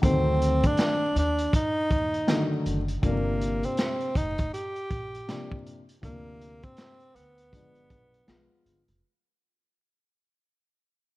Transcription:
0.02 0.63 D2 medium
0.02 1.02 D#3 medium
0.02 1.03 F#3 medium
0.02 1.03 A3 medium
0.02 1.03 C4 medium
0.02 0.68 C4 medium
0.02 kick medium
0.02 closed hi-hat medium
0.42 closed hi-hat medium
0.63 1.17 D4 medium
0.63 kick medium
0.63 closed hi-hat soft
0.77 snare loud
0.77 closed hi-hat medium
1.16 1.45 D#2 medium
1.16 1.52 D4 medium
1.16 closed hi-hat medium
1.38 closed hi-hat medium
1.53 2.63 D#4 medium
1.53 kick medium
1.53 closed hi-hat medium
1.90 2.20 D#2 medium
1.90 kick medium
1.90 closed hi-hat medium
2.14 closed hi-hat soft
2.27 2.79 D3 medium
2.27 2.78 D#3 medium
2.27 2.78 F#3 medium
2.27 2.79 A3 medium
2.27 snare loud
2.27 closed hi-hat medium
2.66 2.96 F#1 medium
2.66 closed hi-hat medium
2.88 closed hi-hat soft
3.02 3.62 G1 loud
3.02 4.02 C3 medium
3.02 4.03 F3 medium
3.02 3.11 A3 medium
3.02 3.67 A#3 medium
3.02 4.03 D4 medium
3.02 kick medium
3.02 closed hi-hat medium
3.10 4.06 A#3 medium
3.41 closed hi-hat medium
3.63 4.18 C4 medium
3.63 closed hi-hat soft
3.77 snare loud
3.77 closed hi-hat medium
4.00 closed hi-hat soft
4.15 4.45 F1 medium
4.15 4.53 D#4 medium
4.15 kick medium
4.15 closed hi-hat medium
4.38 kick medium
4.38 closed hi-hat soft
4.54 5.62 G4 medium
4.54 closed hi-hat medium
4.76 closed hi-hat soft
4.91 5.20 A#1 medium
4.91 kick medium
4.91 closed hi-hat medium
5.15 closed hi-hat soft
5.27 5.78 C3 medium
5.27 5.78 F3 medium
5.27 5.79 A#3 medium
5.27 5.79 D4 medium
5.27 snare medium
5.27 closed hi-hat medium
5.51 kick medium
5.66 closed hi-hat medium
5.89 closed hi-hat medium
6.02 6.63 D2 loud
6.02 7.02 C3 medium
6.02 7.02 F3 medium
6.02 7.03 A#3 medium
6.02 6.66 A#3 medium
6.02 7.03 D4 medium
6.02 kick medium
6.02 closed hi-hat medium
6.42 closed hi-hat medium
6.63 7.17 C4 medium
6.63 kick medium
6.63 closed hi-hat soft
6.77 snare loud
6.77 closed hi-hat medium
7.00 closed hi-hat soft
7.15 7.54 D2 medium
7.15 8.65 B3 medium
7.15 closed hi-hat medium
7.38 closed hi-hat soft
7.52 7.92 G1 medium
7.52 8.16 F3 medium
7.52 8.16 G#3 medium
7.52 8.16 B3 medium
7.52 8.17 D4 medium
7.52 kick medium
7.52 closed hi-hat medium
7.75 closed hi-hat soft
7.90 8.20 B1 medium
7.90 kick medium
7.90 closed hi-hat soft
8.14 closed hi-hat soft
8.27 8.46 B1 medium
8.27 8.78 F3 medium
8.27 8.78 G#3 medium
8.27 8.78 B3 medium
8.27 8.79 F4 medium
8.27 snare medium
8.27 closed hi-hat medium
8.66 8.84 G1 medium
8.66 closed hi-hat medium
8.88 9.00 F1 medium
8.88 closed hi-hat soft

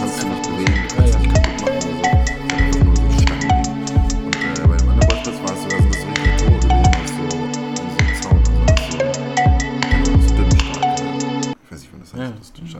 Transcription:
0.00 0.95 D3 medium
0.00 2.77 B3 medium
0.00 4.61 A4 medium
0.21 closed hi-hat soft
0.44 closed hi-hat medium
0.67 finger snap loud
0.67 kick loud
0.76 claves medium
0.90 closed hi-hat medium
0.98 1.33 A1 loud
0.98 4.61 C#3 medium
0.98 kick loud
1.12 closed hi-hat soft
1.35 1.98 E5 medium
1.35 kick loud
1.35 closed hi-hat medium
1.44 finger snap loud
1.59 closed hi-hat soft
1.67 1.91 C#5 medium
1.81 closed hi-hat medium
2.04 2.28 F#5 medium
2.04 closed hi-hat soft
2.04 claves soft
2.13 kick loud
2.27 closed hi-hat medium
2.27 claves soft
2.50 finger snap loud
2.58 2.80 E1 medium
2.58 claves medium
2.73 closed hi-hat medium
2.81 3.17 A1 loud
2.81 4.63 A3 medium
2.81 kick loud
2.96 closed hi-hat soft
3.18 kick loud
3.18 closed hi-hat medium
3.27 finger snap loud
3.41 closed hi-hat soft
3.41 claves soft
3.49 3.96 F#5 loud
3.49 kick medium
3.64 closed hi-hat medium
3.87 closed hi-hat soft
3.96 4.18 E1 loud
3.96 kick medium
4.10 closed hi-hat medium
4.33 finger snap loud
4.33 closed hi-hat soft
4.41 claves medium
4.56 closed hi-hat medium
4.64 5.00 B1 loud
4.64 8.27 D3 medium
4.64 11.53 B3 medium
4.64 8.27 A4 medium
4.64 kick loud
4.79 closed hi-hat soft
5.01 5.10 F#1 medium
5.01 5.65 E5 medium
5.01 kick loud
5.01 closed hi-hat medium
5.10 finger snap loud
5.25 closed hi-hat soft
5.47 closed hi-hat medium
5.70 closed hi-hat soft
5.70 claves medium
5.79 kick loud
5.93 closed hi-hat medium
5.93 claves soft
6.16 finger snap loud
6.25 6.46 F#1 medium
6.25 claves medium
6.39 closed hi-hat medium
6.48 6.83 B1 loud
6.48 kick loud
6.62 closed hi-hat soft
6.70 6.82 F#5 medium
6.84 7.30 F#5 medium
6.84 kick loud
6.84 closed hi-hat medium
6.93 finger snap loud
7.07 closed hi-hat soft
7.31 closed hi-hat medium
7.54 closed hi-hat soft
7.76 closed hi-hat medium
7.99 finger snap loud
7.99 kick loud
8.08 claves medium
8.22 closed hi-hat medium
8.31 8.66 A1 loud
8.31 11.53 C#3 medium
8.31 11.53 A4 medium
8.31 kick loud
8.45 closed hi-hat soft
8.68 9.31 E5 loud
8.68 kick loud
8.68 closed hi-hat medium
8.77 finger snap loud
8.91 closed hi-hat soft
9.00 9.24 C#5 loud
9.14 closed hi-hat medium
9.37 9.61 F#5 medium
9.37 closed hi-hat soft
9.37 claves medium
9.46 kick loud
9.60 closed hi-hat medium
9.60 claves soft
9.83 finger snap loud
9.91 10.13 E1 medium
9.91 claves medium
10.05 closed hi-hat medium
10.14 10.50 A1 loud
10.14 kick loud
10.28 closed hi-hat soft
10.51 kick loud
10.51 closed hi-hat medium
10.60 finger snap loud
10.74 closed hi-hat soft
10.83 11.29 F#5 loud
10.97 closed hi-hat medium
11.20 closed hi-hat soft
11.43 closed hi-hat medium

